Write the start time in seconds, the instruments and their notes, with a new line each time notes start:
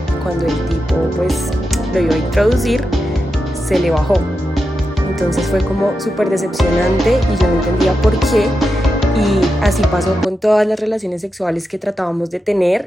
0.07 fm bass D2, upright piano D3 C4 D4 F4 A4, tonewheel organ F3 A3 C4 F4 A4, kick, closed hi-hat
0.31 fm bass C2, closed hi-hat
0.48 fm bass A1, upright piano C4 D4 F4 A4, tonewheel organ F4 A4 C5, snare, closed hi-hat
0.71 fm bass A#1, kick, closed hi-hat
0.83 tonewheel organ B4
0.87 fm bass D2, upright piano D3 C4 D4 F#4 A4, tonewheel organ F#3 A3 C4 F#4 A4 C5, kick, closed hi-hat
1.12 fm bass D#2, closed hi-hat
1.29 fm bass A1, upright piano C4 D4 F#4 A4, tonewheel organ F#4 A4 D5, kick, snare, closed hi-hat
1.53 fm bass G#1, kick, closed hi-hat
1.62 snare
1.70 fm bass G1, upright piano G2 A#3 C4 F4 A4, tonewheel organ F3 A3 A#3 C4 D4 F4 A#4, kick, closed hi-hat
1.82 snare
1.93 fm bass A1, tonewheel organ F4 A4 C5, closed hi-hat
2.11 fm bass A#1, upright piano A#3 C4 F4 A4, snare, closed hi-hat
2.34 fm bass C2, tonewheel organ C5, kick, closed hi-hat
2.51 fm bass G1, upright piano G2 B3 D4 F4 G4, tonewheel organ F3 A3 B3 D4 F4 B4, kick, closed hi-hat
2.75 closed hi-hat
2.93 fm bass D2, upright piano B3 D4 F4 G4, kick, snare, closed hi-hat
3.15 fm bass C#2, kick, closed hi-hat
3.33 fm bass C2, upright piano C3 C4 D4 D#4 A#4, tonewheel organ D#3 A#3 D4 D#4 A4, kick, closed hi-hat
3.45 snare
3.56 fm bass A#1, closed hi-hat
3.74 fm bass D2, upright piano C4 D4 D#4 A#4, tonewheel organ D#4 G4 C5, snare, closed hi-hat
3.97 fm bass C2, kick, closed hi-hat
4.14 fm bass F2, upright piano C4 D4 D#4 A4, tonewheel organ D#4 G4 C5, kick, closed hi-hat
4.38 fm bass D#2, closed hi-hat
4.56 upright piano C4 D4 D#4 G4, tonewheel organ G4 A#4 D5, kick, snare, closed hi-hat
4.79 kick, closed hi-hat
4.97 fm bass D2, upright piano D3 A#3 D4 G4 A#4, tonewheel organ G3 A#3 D4 G4 A#4 D5, kick, closed hi-hat
5.19 fm bass C2, tonewheel organ G4 C5, closed hi-hat
5.37 fm bass A1, upright piano A#3 D4 G4 C5, snare, closed hi-hat
5.60 fm bass A#1, tonewheel organ A#4, kick, closed hi-hat
5.78 upright piano C3 C4 E4 G4 A#4, tonewheel organ E3 A#3 D4 G4 A#4 D5
6.19 upright piano C4 E4 G4 A#4
6.59 fm bass F1, tonewheel organ G#3 C4 D#4 F4 C5, upright piano C4 D#4 F4 G#4 C5, kick, crash, tambourine
6.71 snare
6.82 fm bass G#1, upright piano A#5, ride, tambourine
6.99 fm bass A#1, tonewheel organ G#4 C5, upright piano F5 G#5, snare, clap, ride, tambourine
7.22 tonewheel organ C5 D#5, upright piano F5, kick, ride, tambourine
7.40 fm bass F1, tonewheel organ A3 C4 D#4 F4 C5, upright piano C4 D#4 F4 A4 C5, kick, ride, tambourine
7.63 fm bass A1, clap, ride, tambourine
7.80 fm bass C2, upright piano A4 C5, snare, clap, ride, tambourine
8.03 upright piano C5 D#5, kick, ride, tambourine
8.13 snare
8.21 fm bass A#1, upright piano A#2 C#4 D#4 G#4 A#4 C5, tonewheel organ A#3 C#4 D#4 G#4 C5, kick, ride, tambourine
8.33 snare
8.44 fm bass C#2, ride, tambourine
8.61 fm bass G#1, upright piano C#4 D#4 G#4 A#4 C5, tonewheel organ C5 D#5, snare, clap, ride, tambourine
8.84 upright piano C#4 D#4 G#4 A#4 C5, tonewheel organ C#5 F5, kick, ride, tambourine
9.02 fm bass A#1, upright piano A#2 D4 F4 G#4 A#4 D5, tonewheel organ A#3 D4 F4 G#4 D5, kick, ride, tambourine
9.25 fm bass C2, clap, ride, tambourine
9.42 fm bass D2, upright piano D5 F5, snare, clap, ride, tambourine
9.65 fm bass A#1, upright piano A#4 D5, kick, ride, tambourine
9.75 snare
9.83 fm bass D#2, upright piano D#3 F4 F#4 A#4 C#5 D#5, tonewheel organ A#3 D#4 F4 F#4 C5, kick, ride, tambourine
9.88 tonewheel organ C#5
10.06 fm bass F2, ride, tambourine